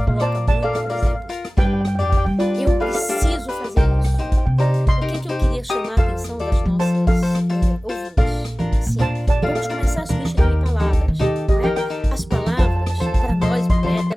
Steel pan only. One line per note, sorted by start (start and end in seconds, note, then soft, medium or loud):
0.07 0.14 F5 medium
0.22 0.47 C5 medium
0.22 0.47 A5 medium
0.48 0.62 D5 medium
0.48 0.63 A5 loud
0.64 0.75 A4 medium
0.64 0.75 F5 medium
0.76 0.83 A4 medium
0.76 0.83 F5 medium
0.84 0.90 F5 medium
0.92 0.98 F5 medium
0.99 1.05 F5 medium
1.06 1.13 F5 medium
1.15 1.21 F5 medium
1.58 1.66 B4 medium
1.58 1.64 G5 loud
1.65 1.72 G5 medium
1.73 1.80 G5 medium
1.81 1.86 G5 medium
1.87 1.94 G5 medium
1.95 2.02 G5 medium
2.03 2.08 G5 medium
2.10 2.16 G5 medium
2.17 2.24 G5 medium
2.25 2.33 G5 medium
2.39 2.65 F4 medium
2.39 2.65 D5 medium
2.67 2.80 F4 medium
2.67 2.82 D5 medium
2.81 2.87 A4 medium
2.81 2.87 F5 medium
2.95 3.02 A4 medium
2.95 3.01 F5 medium
3.02 3.09 F5 medium
3.10 3.16 F5 medium
3.17 3.23 F5 medium
3.24 3.31 F5 medium
3.32 3.39 F5 medium
3.77 3.84 A#4 medium
3.77 3.83 G5 medium
3.85 3.90 G5 medium
3.92 3.98 G5 medium
3.99 4.05 G5 soft
4.06 4.13 G5 medium
4.14 4.20 G5 soft
4.21 4.28 G5 medium
4.29 4.36 G5 medium
4.37 4.44 G5 medium
4.46 4.53 G5 medium
4.60 4.85 D5 medium
4.60 4.88 A#5 medium
4.88 5.66 D#5 medium
4.88 5.72 C6 loud
5.70 5.95 G5 medium
5.70 5.95 D#6 loud
5.98 6.49 A4 medium
5.98 6.49 F5 medium
6.80 7.06 C5 medium
6.80 7.08 A5 medium
7.07 7.86 A4 medium
7.07 7.86 F5 medium
8.18 8.96 A4 medium
8.18 9.03 F5 medium
9.01 9.26 C5 medium
9.01 9.29 A5 loud
9.29 9.42 D5 medium
9.29 9.44 A5 medium
9.43 9.54 A4 medium
9.43 9.55 F5 medium
9.56 9.63 A4 medium
9.56 9.63 F5 medium
9.64 9.71 F5 medium
9.72 9.78 F5 medium
9.80 9.86 F5 medium
9.87 9.94 F5 medium
9.96 10.01 F5 medium
10.39 11.17 A#4 medium
10.39 11.18 G5 loud
11.22 11.47 G4 medium
11.22 11.48 D#5 medium
11.49 11.63 G4 medium
11.49 11.64 D#5 medium
11.64 11.70 A#4 medium
11.64 11.69 G5 loud
11.77 12.28 A#4 medium
11.77 12.28 G5 medium
12.59 12.67 C5 medium
12.59 12.67 A5 medium
12.68 12.75 A5 medium
12.76 12.81 A5 medium
12.82 12.88 A5 medium
12.90 12.97 A5 medium
12.98 13.05 A5 medium
13.06 13.12 A5 medium
13.13 13.18 A5 medium
13.20 13.27 A5 medium
13.28 13.35 A5 medium
13.42 13.68 D#5 medium
13.42 13.68 C6 medium
13.70 13.77 D#5 medium
13.70 13.77 C6 medium
13.78 13.85 C6 medium
13.86 13.91 C6 medium
13.93 13.98 C6 medium
13.99 14.06 C6 medium
14.07 14.13 C6 medium